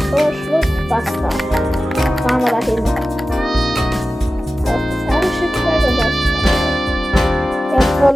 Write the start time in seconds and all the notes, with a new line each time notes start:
Already playing: D2 D3 F3 G3 C4 F4 G4 D#5
0.17 D5, finger snap, cross-stick, closed hi-hat, shaker
0.43 muted fingered electric bass stroke, shaker
0.61 D#2, kick, closed hi-hat, shaker
0.88 shaker
1.06 F2 F3 G#3 C4 D#4 G4, closed hi-hat, shaker
1.10 G4
1.32 D#4 C5, shaker
1.50 F2 G#3 C4 D4 D#4 A#4, kick, closed hi-hat
1.54 A#4
1.76 C4 G#4, shaker
1.95 C#2 B2 C#3 E3 D#4 E4 F#4, finger snap, cross-stick, closed hi-hat, shaker
2.00 F#4
2.21 A#3 F#4, shaker
2.41 closed hi-hat
2.67 B1, shaker
2.85 C2 C3 A#3 C4 D4 D#4 F4, kick, closed hi-hat, shaker
2.89 F4
3.10 closed hi-hat, shaker
3.29 A#3 C4 D#4 G4 D#5, closed hi-hat
3.55 A#1, kick, shaker
3.74 B1 A3 B3 C#4 D#4 F#4, finger snap, cross-stick, closed hi-hat, shaker
4.01 shaker
4.20 muted fingered electric bass stroke, kick, closed hi-hat, shaker
4.46 C#2, closed hi-hat, shaker
4.63 A#1 G#3 A#3 C4 D#4 C5, closed hi-hat, shaker
4.68 F4
4.91 shaker
5.09 G#3 C4 D#4 F4 D5, kick, closed hi-hat
5.35 shaker
5.53 A#1 G#3 C4 D4, finger snap, cross-stick, closed hi-hat, shaker
5.57 D#4
5.64 F4
5.79 kick, shaker
5.99 D2, closed hi-hat
6.25 kick, shaker
6.43 D#2 D#3 G3 C4 D4, kick, snare, crash
6.48 F4
7.13 D#2 G3 C4 D4, kick, snare
7.17 F4
7.77 D#2 G3 C4 D4, kick, snare
7.81 F4